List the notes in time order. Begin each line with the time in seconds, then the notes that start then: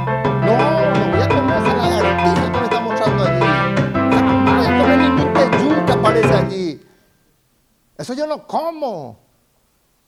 Already playing: C2
0.07 A3 A4 C5, high conga
0.24 C2 G3, high conga, low timbale, low agogo
0.42 E3 G3 E4 E5
0.59 G3, cowbell, high conga, low agogo, claves
0.77 E3 G3 G4 C5, high conga
0.95 cowbell, high conga, low timbale, low agogo
1.12 G2 E3 G3 E4 E5, high conga
1.30 G3 C4, cowbell, high conga, low conga, low agogo, claves
1.48 F3 G3 A3 G4 C5, high conga, low conga, low agogo
1.65 F2 E3, cowbell, high conga, low timbale, low agogo, claves
1.83 F3 F4 F5, high conga
2.00 C3 F3 G3 F4 F5, cowbell, high conga, low agogo
2.18 D3 F3, high conga, low agogo, claves
2.36 A3 A4 C5, cowbell, high conga, low timbale
2.54 A2 F3 G3 F4 F5, cowbell, low agogo
2.71 cowbell, high conga, low agogo, claves
2.89 A3 A4 C5, high conga
3.06 C2 G3, cowbell, high conga, low timbale, low agogo
3.24 E3 E4 E5, cowbell, high conga
3.41 E3 G3, cowbell, high conga, low agogo, claves
3.60 G3 G4 C5, high conga
3.76 cowbell, high conga, low timbale, low agogo
3.94 G2 E3 G3 A3 C4 E4 E5, high conga
4.12 cowbell, high conga, low conga, low agogo, claves
4.29 G3 G4 C5, high conga, low conga, low agogo
4.47 F2 E3, cowbell, high conga, low timbale, low agogo, claves
4.65 F3 G3 B3 F4 F5, high conga
4.82 F3 A3 C4 F4 F5, cowbell, high conga, low agogo
5.00 high conga, low agogo, claves
5.17 F3 A3 A4 C5, cowbell, high conga, low timbale
5.35 A2 F3 G3 F4 F5, cowbell, high timbale, low agogo
5.53 C3 G3, cowbell, low conga, low timbale, low agogo, claves
5.70 D3 F3 A3 A4 C5, high timbale
5.87 C2 G3, cowbell, low conga, low timbale, low agogo
6.05 E3 E4 E5, cowbell, low conga, low timbale
6.23 C2 C3 E3 G3 C4 E4 G4 C5, low bongo, low conga, low timbale, claves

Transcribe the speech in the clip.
No, no voy a comer esa lagartija que me está mostrando allí. Jamás voy a comer ningún teyú que aparece allí. Eso yo no como.